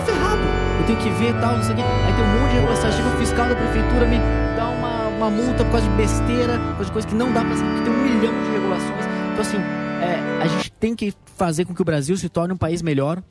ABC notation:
X:1
M:4/4
L:1/16
Q:1/4=68
K:D
V:1 name="Pipe organ"
[FAd]6 e2 [Bdf]4 [FGB]4 | [DEA]12- [DEA]2 z2 | d3 c B4 A6 B c |]
V:2 name="Pipe organ" clef=bass
[F,,,F,,]4 A,,4 [G,,,G,,]4 D,,4 | [A,,,A,,]4 D,4 [A,,,A,,]4 E,,4 | [D,F,A,D]8 [D,F,A,D]8 |]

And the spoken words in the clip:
ferrado. Eu tenho que ver tal, não sei o quê. Aí tem um monte de regulação. Aí Chega o fiscal da prefeitura, me dá uma, uma multa por causa de besteira, por causa de coisa que não dá para seguir, porque tem um milhão de regulações. Então, assim, é, a gente tem que fazer com que o Brasil se torne um país melhor